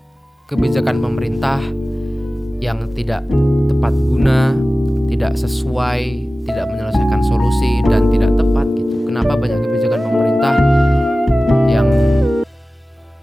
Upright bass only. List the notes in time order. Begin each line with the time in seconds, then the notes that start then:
0.58 G1
3.31 C#2
4.22 C2
6.94 B1
7.85 G1
9.22 A1
10.58 C#2
11.27 B1
11.49 C2